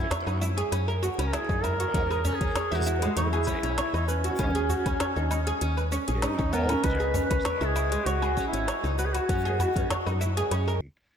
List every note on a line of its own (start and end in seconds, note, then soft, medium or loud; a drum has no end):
0.00 0.11 E4 loud
0.11 0.26 C#5 medium
0.11 snare loud
0.11 closed hi-hat medium
0.11 udu loud
0.11 shaker soft
0.27 0.63 F#2 medium
0.27 0.41 D#4 medium
0.27 low woodblock medium
0.27 shaker soft
0.41 0.51 E4 medium
0.41 shaker medium
0.57 0.71 G#4 loud
0.57 closed hi-hat soft
0.57 shaker soft
0.72 1.09 F#2 medium
0.72 0.87 C#4 medium
0.72 closed hi-hat medium
0.72 low woodblock medium
0.72 shaker soft
0.88 0.96 A#4 medium
0.88 shaker soft
1.03 1.18 F#4 medium
1.03 shaker medium
1.19 1.37 C#2 medium
1.19 1.32 C#4 medium
1.19 closed hi-hat soft
1.19 low woodblock medium
1.19 shaker soft
1.27 1.35 A#4 medium
1.33 1.48 E4 medium
1.33 1.65 G#4 loud
1.33 snare loud
1.33 closed hi-hat medium
1.33 shaker soft
1.49 1.85 F#2 medium
1.49 1.63 D#4 medium
1.49 kick loud
1.49 shaker soft
1.63 1.73 E4 loud
1.63 2.36 A#4 loud
1.63 udu medium
1.63 low woodblock medium
1.63 shaker medium
1.80 1.94 F#4 medium
1.80 closed hi-hat soft
1.80 shaker soft
1.94 2.31 E2 medium
1.94 2.10 C#4 medium
1.94 kick loud
1.94 closed hi-hat soft
1.94 shaker soft
2.11 2.24 G#4 medium
2.11 low woodblock medium
2.11 shaker soft
2.25 2.40 C#4 loud
2.25 udu medium
2.25 shaker medium
2.35 2.77 G#4 loud
2.41 2.50 E2 medium
2.41 2.55 C#4 medium
2.41 kick loud
2.41 closed hi-hat soft
2.41 shaker soft
2.55 2.71 C#5 medium
2.55 snare loud
2.55 closed hi-hat soft
2.55 udu medium
2.55 low woodblock medium
2.55 shaker soft
2.72 3.08 E2 medium
2.72 2.85 E4 loud
2.72 3.15 F#4 medium
2.72 shaker soft
2.86 3.01 E4 medium
2.86 shaker medium
3.02 3.15 G#3 medium
3.02 closed hi-hat soft
3.02 low woodblock medium
3.02 shaker soft
3.16 3.53 E2 medium
3.16 4.04 E4 loud
3.16 3.31 C#5 medium
3.16 closed hi-hat medium
3.16 shaker soft
3.33 3.47 G#4 medium
3.33 shaker soft
3.47 3.62 C#4 medium
3.47 kick medium
3.47 low woodblock medium
3.47 shaker medium
3.63 3.81 B1 medium
3.63 3.77 C#4 medium
3.63 closed hi-hat soft
3.63 shaker soft
3.78 3.93 C#5 medium
3.78 snare loud
3.78 closed hi-hat medium
3.78 shaker soft
3.94 4.30 E2 medium
3.94 4.08 D#4 medium
3.94 low woodblock medium
3.94 shaker soft
4.07 5.88 C#4 medium
4.07 4.23 B4 medium
4.07 shaker medium
4.24 4.38 F#4 medium
4.24 closed hi-hat soft
4.24 shaker soft
4.39 4.76 D#2 loud
4.39 4.54 C#4 medium
4.39 kick loud
4.39 closed hi-hat soft
4.39 low woodblock medium
4.39 shaker soft
4.55 4.69 G#4 medium
4.55 closed hi-hat soft
4.55 shaker soft
4.69 4.85 F#4 medium
4.69 udu medium
4.69 shaker medium
4.86 4.95 D#2 medium
4.86 5.00 C#4 medium
4.86 kick loud
4.86 closed hi-hat soft
4.86 low woodblock medium
4.86 shaker soft
5.00 5.15 C#5 medium
5.00 snare loud
5.00 closed hi-hat medium
5.00 udu medium
5.00 shaker soft
5.16 5.53 D#2 medium
5.16 5.29 D#4 medium
5.16 shaker soft
5.31 5.40 D#4 medium
5.31 low woodblock medium
5.31 shaker medium
5.47 5.61 G#4 loud
5.47 closed hi-hat soft
5.47 shaker soft
5.61 5.98 D#2 medium
5.61 5.77 C#4 medium
5.61 closed hi-hat soft
5.61 shaker soft
5.77 5.86 B4 medium
5.77 low woodblock medium
5.77 shaker soft
5.92 6.07 C#4 medium
5.92 shaker medium
6.08 6.27 A#1 medium
6.08 6.22 G#4 medium
6.08 closed hi-hat soft
6.08 shaker soft
6.22 6.37 C#4 medium
6.22 6.55 D#4 medium
6.22 snare medium
6.22 closed hi-hat soft
6.22 low woodblock medium
6.22 shaker soft
6.39 6.75 D#2 medium
6.39 6.53 C#4 medium
6.39 kick loud
6.39 shaker soft
6.53 6.68 B3 loud
6.53 6.86 A#4 loud
6.53 udu medium
6.53 shaker medium
6.69 6.82 C#4 loud
6.69 closed hi-hat soft
6.69 low woodblock medium
6.69 shaker soft
6.84 7.21 C#2 medium
6.84 6.99 C#4 medium
6.84 7.24 B4 loud
6.84 10.81 D#5 medium
6.84 kick loud
6.84 closed hi-hat soft
6.84 low woodblock medium
6.84 shaker soft
7.00 7.14 G#4 medium
7.00 shaker soft
7.14 7.29 C#4 medium
7.14 udu medium
7.14 shaker medium
7.25 7.67 B4 loud
7.30 7.40 C#2 medium
7.30 7.44 C#4 medium
7.30 kick loud
7.30 closed hi-hat soft
7.30 low woodblock medium
7.30 shaker soft
7.45 7.60 C#5 medium
7.45 snare loud
7.45 closed hi-hat medium
7.45 udu medium
7.45 shaker soft
7.61 7.97 C#2 medium
7.61 7.74 E4 loud
7.61 shaker soft
7.66 8.08 G#4 medium
7.76 7.90 E4 medium
7.76 low woodblock medium
7.76 shaker medium
7.92 8.05 G#3 medium
7.92 closed hi-hat soft
7.92 shaker soft
8.06 8.43 C#2 medium
8.06 8.47 F#4 loud
8.06 8.21 C#5 medium
8.06 closed hi-hat medium
8.06 shaker soft
8.22 8.36 G#4 medium
8.22 low woodblock medium
8.22 shaker soft
8.37 8.52 C#4 medium
8.37 kick medium
8.37 shaker medium
8.47 8.85 E4 medium
8.53 8.71 G#1 medium
8.53 8.67 C#4 medium
8.53 closed hi-hat soft
8.53 shaker soft
8.68 8.83 C#5 medium
8.68 snare medium
8.68 closed hi-hat medium
8.68 low woodblock medium
8.68 shaker soft
8.84 9.20 C#2 medium
8.84 8.98 D#4 medium
8.84 shaker soft
8.98 9.07 F#4 medium
8.98 9.13 B4 medium
8.98 shaker medium
9.05 9.14 G#4 medium
9.13 9.90 F#4 medium
9.13 9.28 F#4 medium
9.13 closed hi-hat soft
9.13 low woodblock medium
9.13 shaker soft
9.29 9.66 F#2 loud
9.29 9.44 C#4 medium
9.29 kick loud
9.29 closed hi-hat medium
9.29 shaker soft
9.45 9.59 G#4 loud
9.45 shaker soft
9.59 9.75 F#4 loud
9.59 udu medium
9.59 low woodblock medium
9.59 shaker medium
9.76 9.85 F#2 medium
9.76 9.90 C#4 medium
9.76 kick loud
9.76 closed hi-hat soft
9.76 shaker soft
9.90 10.06 C#5 medium
9.90 snare loud
9.90 closed hi-hat medium
9.90 udu medium
9.90 shaker soft
10.07 10.43 F#2 medium
10.07 10.20 D#4 medium
10.07 low woodblock medium
10.07 shaker soft
10.21 10.30 E4 medium
10.21 shaker medium
10.37 10.51 G#4 loud
10.37 closed hi-hat soft
10.37 shaker soft
10.51 10.81 F#2 medium
10.51 10.67 C#4 medium
10.51 closed hi-hat medium
10.51 low woodblock medium
10.51 shaker soft
10.68 10.76 A#4 medium
10.68 shaker soft